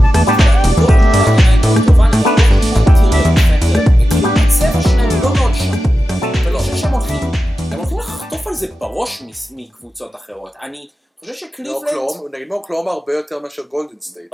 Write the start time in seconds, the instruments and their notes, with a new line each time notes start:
Already playing: clav G3 B3 D4 E4, string machine D4 D5
0.03 flute A5, shaker
0.14 analog synth bass E2, flute A5, cross-stick, open hi-hat, ride, high conga, shaker
0.27 analog synth bass A2, clav G3 B3 D4 G4, flute A5, shaker
0.39 analog synth bass A2, flute A5, kick, clap, closed hi-hat, shaker
0.52 flute G5, closed hi-hat, shaker
0.64 analog synth bass E1, open hi-hat, ride, high conga, shaker
0.77 analog synth bass E2, closed hi-hat, shaker
0.88 analog synth bass A2, clav A3 B3 D4 G4, flute E5, kick, closed hi-hat, shaker
1.01 high conga, shaker
1.14 analog synth bass G2, open hi-hat, ride, shaker
1.27 analog synth bass A2, closed hi-hat, shaker
1.38 kick, clap, closed hi-hat, shaker
1.51 closed hi-hat, shaker
1.63 analog synth bass A2, open hi-hat, ride, shaker
1.76 cross-stick, closed hi-hat, high conga, shaker
1.88 analog synth bass E2, kick, closed hi-hat, shaker
2.01 shaker
2.13 analog synth bass A2, cross-stick, open hi-hat, ride, shaker
2.25 clav A3 B3 D4 B4, shaker
2.37 kick, clap, closed hi-hat, shaker
2.51 analog synth bass G2, closed hi-hat, shaker
2.62 analog synth bass A1, open hi-hat, ride, high conga, shaker
2.75 analog synth bass A1, closed hi-hat, shaker
2.86 analog synth bass E2, clav G3 B3 D4 E4, string machine D4 D5, flute G5, kick, closed hi-hat, shaker
3.00 high conga, shaker
3.12 analog synth bass D2, flute E5, open hi-hat, ride, shaker
3.25 analog synth bass E2, closed hi-hat, shaker
3.36 kick, clap, closed hi-hat, shaker
3.51 shaker
3.62 analog synth bass E2, open hi-hat, ride, shaker
3.75 flute D5, cross-stick, closed hi-hat, high conga, shaker
3.86 analog synth bass B1, kick, closed hi-hat, shaker
4.00 shaker
4.11 analog synth bass E2, cross-stick, open hi-hat, ride, high conga, shaker
4.23 analog synth bass A2, clav G3 B3 D4 G4, shaker
4.36 analog synth bass A2, kick, clap, closed hi-hat, shaker
4.49 closed hi-hat, shaker
4.61 analog synth bass E1, open hi-hat, ride, high conga, shaker
4.74 analog synth bass E2, closed hi-hat, shaker
4.85 analog synth bass F#2, clav F#3 A3 C4 E4, flute B4, kick, closed hi-hat, shaker
4.99 high conga, shaker
5.10 analog synth bass E2, open hi-hat, ride, shaker
5.23 analog synth bass F#2, closed hi-hat, shaker
5.35 kick, clap, closed hi-hat, shaker
5.49 shaker
5.60 analog synth bass F#2, open hi-hat, ride, shaker
5.72 cross-stick, closed hi-hat, high conga, shaker
5.84 analog synth bass C2, kick, closed hi-hat, shaker
5.98 shaker
6.09 analog synth bass F#2, cross-stick, open hi-hat, ride, shaker
6.22 analog synth bass B2, clav F#3 A3 C4 A4, shaker
6.33 analog synth bass B2, kick, clap, closed hi-hat, shaker
6.47 closed hi-hat, shaker
6.59 analog synth bass F#1, open hi-hat, ride, high conga, shaker
6.71 analog synth bass F#2, closed hi-hat, shaker
6.83 analog synth bass E2, clav G3 B3 D4 E4, flute G5, kick, closed hi-hat, shaker
6.96 high conga, shaker
7.08 analog synth bass D2, flute E5, open hi-hat, ride, shaker
7.22 analog synth bass E2, closed hi-hat, shaker
7.33 kick, clap, closed hi-hat, shaker
7.46 shaker
7.58 analog synth bass E2, open hi-hat, ride, shaker
7.71 cross-stick, closed hi-hat, high conga, shaker
7.83 analog synth bass B1, kick, closed hi-hat, shaker
7.96 flute A5, shaker
8.08 analog synth bass E2, flute A5, cross-stick, open hi-hat, ride, high conga, shaker
8.20 analog synth bass A2, clav G3 B3 D4 G4, flute A5, shaker
8.33 analog synth bass A2, flute A5, kick, clap, closed hi-hat, shaker
8.46 flute G5, closed hi-hat, shaker
8.57 analog synth bass E1, open hi-hat, ride, high conga, shaker
8.71 analog synth bass E2, closed hi-hat, shaker
8.81 analog synth bass A2, clav A3 B3 D4 G4, flute E5, kick, closed hi-hat, shaker
8.96 closed hi-hat, high conga, shaker
9.07 analog synth bass G2, open hi-hat, ride, shaker
9.20 analog synth bass A2, closed hi-hat, low conga, shaker
9.32 kick, clap, closed hi-hat, shaker
9.45 closed hi-hat
9.57 analog synth bass A2, open hi-hat, ride, shaker
9.70 cross-stick, closed hi-hat, high conga, shaker
9.81 analog synth bass E2, kick, closed hi-hat, shaker
9.95 closed hi-hat
10.06 analog synth bass A2, cross-stick, clap, open hi-hat, ride, shaker
10.18 clav A3 B3 D4 B4, closed hi-hat, shaker
10.31 kick, clap, closed hi-hat
10.44 closed hi-hat
10.56 analog synth bass E2, open hi-hat, ride, high conga, shaker
10.69 analog synth bass E2, shaker